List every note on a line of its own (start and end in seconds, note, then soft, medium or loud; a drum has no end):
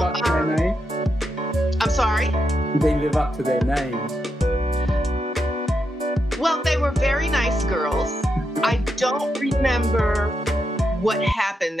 0.00 4.37 D3 medium
0.00 4.37 A3 medium
0.00 0.22 D4 medium
0.00 0.22 F#4 medium
0.00 6.92 F#4 medium
0.00 0.22 A4 medium
0.00 0.22 C#5 medium
0.00 4.37 C#5 medium
0.26 0.38 C#2 medium
0.26 0.55 D4 medium
0.26 0.55 F#4 medium
0.26 0.55 A4 medium
0.26 0.55 C#5 medium
0.26 0.39 D5 medium
0.26 snare loud
0.26 clap loud
0.26 cabasa medium
0.26 high woodblock medium
0.58 0.71 E5 medium
0.58 kick loud
0.58 closed hi-hat medium
0.58 high woodblock medium
0.89 1.03 D4 medium
0.89 1.03 F#4 medium
0.89 1.03 A4 medium
0.89 1.04 C#5 medium
0.89 1.03 D5 medium
0.89 cabasa medium
1.06 kick loud
1.22 snare loud
1.22 clap medium
1.22 closed hi-hat medium
1.37 1.51 D4 medium
1.37 1.51 F#4 medium
1.37 1.51 A4 medium
1.37 1.51 C#5 medium
1.37 high woodblock medium
1.53 1.78 D2 loud
1.53 1.67 C#5 medium
1.53 cabasa medium
1.85 2.61 D2 loud
1.85 2.29 D4 loud
1.85 2.29 F#4 medium
1.85 2.29 A4 medium
1.85 2.30 C#5 loud
1.85 1.99 D5 loud
1.85 kick loud
1.85 closed hi-hat medium
2.17 cabasa medium
2.33 2.77 D4 medium
2.33 2.77 F#4 medium
2.33 2.77 A4 medium
2.33 2.77 C#5 medium
2.33 2.47 E5 medium
2.33 high woodblock medium
2.49 closed hi-hat medium
2.81 2.93 C#2 medium
2.81 3.10 D4 medium
2.81 3.10 F#4 medium
2.81 3.11 A4 medium
2.81 3.11 C#5 medium
2.81 2.95 E5 medium
2.81 kick loud
2.81 cabasa medium
2.81 high woodblock medium
3.13 3.27 F#5 medium
3.13 kick loud
3.13 closed hi-hat medium
3.13 high woodblock medium
3.45 3.59 D4 medium
3.45 3.59 F#4 medium
3.45 3.59 A4 medium
3.45 3.59 C#5 medium
3.45 3.59 E5 medium
3.45 cabasa medium
3.61 kick loud
3.61 cross-stick loud
3.77 snare loud
3.77 clap medium
3.77 closed hi-hat medium
3.93 4.06 D4 medium
3.93 4.07 F#4 medium
3.93 4.07 A4 medium
3.93 4.07 C#5 medium
3.93 high woodblock medium
4.09 4.22 D5 medium
4.09 cabasa medium
4.25 snare medium
4.40 5.17 B1 loud
4.40 6.93 B3 medium
4.40 4.85 D4 loud
4.40 9.47 D4 medium
4.40 4.85 F#4 medium
4.40 4.54 B4 loud
4.40 4.85 B4 medium
4.40 4.85 D5 loud
4.40 kick loud
4.40 closed hi-hat medium
4.73 cabasa medium
4.88 5.32 D4 medium
4.88 5.33 F#4 medium
4.88 5.33 B4 medium
4.88 5.02 D5 medium
4.88 5.33 D5 medium
4.88 kick loud
4.88 high woodblock medium
5.05 closed hi-hat medium
5.36 5.49 C#2 medium
5.36 5.66 D4 medium
5.36 5.66 F#4 medium
5.36 5.66 B4 medium
5.36 5.50 D5 medium
5.36 5.66 D5 medium
5.36 snare loud
5.36 clap loud
5.36 cabasa medium
5.36 high woodblock medium
5.68 5.82 E5 medium
5.68 kick medium
5.68 closed hi-hat medium
5.68 high woodblock medium
6.00 6.14 D4 medium
6.00 6.14 F#4 medium
6.00 6.14 B4 medium
6.00 6.14 D5 medium
6.00 cabasa medium
6.16 kick loud
6.32 snare loud
6.32 clap medium
6.32 closed hi-hat medium
6.48 6.62 D4 medium
6.48 6.62 F#4 medium
6.48 6.62 B4 medium
6.48 6.62 D5 medium
6.48 high woodblock medium
6.64 6.89 D2 medium
6.64 6.78 B4 medium
6.64 cabasa medium
6.96 7.72 A1 loud
6.96 11.32 A3 medium
6.96 7.40 E4 loud
6.96 7.40 G4 medium
6.96 9.49 G4 medium
6.96 7.40 A4 medium
6.96 7.10 D5 loud
6.96 7.40 D5 loud
6.96 kick loud
6.96 closed hi-hat medium
7.28 cabasa medium
7.44 7.88 E4 medium
7.44 7.88 G4 medium
7.44 7.88 A4 medium
7.44 7.88 D5 medium
7.44 7.57 E5 medium
7.44 high woodblock medium
7.60 closed hi-hat medium
7.91 8.04 G1 loud
7.91 8.21 E4 medium
7.91 8.21 G4 medium
7.91 8.21 A4 medium
7.91 8.21 D5 medium
7.91 8.05 E5 medium
7.91 cabasa medium
7.91 high woodblock medium
8.23 8.37 F#5 medium
8.23 kick loud
8.23 closed hi-hat medium
8.23 high woodblock medium
8.55 8.69 E4 medium
8.55 8.69 G4 medium
8.55 8.69 A4 medium
8.55 8.69 D5 medium
8.55 8.69 E5 medium
8.55 cabasa medium
8.72 kick loud
8.88 snare loud
8.88 clap loud
8.88 closed hi-hat medium
9.03 9.17 E4 medium
9.03 9.17 G4 medium
9.03 9.17 A4 medium
9.03 9.17 D5 medium
9.03 high woodblock medium
9.19 9.33 D5 medium
9.19 cabasa medium
9.35 snare medium
9.51 10.27 D2 loud
9.51 11.32 D3 medium
9.51 9.95 D4 medium
9.51 9.95 F#4 medium
9.51 11.32 F#4 medium
9.51 9.95 A4 medium
9.51 9.65 C#5 loud
9.51 11.32 C#5 medium
9.51 9.95 C#5 loud
9.51 kick loud
9.51 closed hi-hat medium
9.83 cabasa medium
9.99 10.43 D4 medium
9.99 10.43 F#4 medium
9.99 10.43 A4 medium
9.99 10.43 C#5 medium
9.99 10.13 D5 medium
9.99 kick medium
9.99 high woodblock medium
10.15 closed hi-hat medium
10.47 10.59 C#2 medium
10.47 10.76 D4 medium
10.47 10.76 F#4 medium
10.47 10.76 A4 medium
10.47 10.77 C#5 medium
10.47 10.61 D5 medium
10.47 snare loud
10.47 clap loud
10.47 cabasa medium
10.47 high woodblock medium
10.79 10.93 E5 medium
10.79 kick medium
10.79 closed hi-hat medium
10.79 high woodblock medium
11.11 11.24 D4 medium
11.11 11.25 F#4 medium
11.11 11.25 A4 medium
11.11 11.25 C#5 medium
11.11 11.25 D5 medium
11.11 cabasa medium
11.27 kick loud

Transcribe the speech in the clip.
up to um, their name? I'm sorry? Did they live up to their name? Well, they were very nice girls. I don't remember what happened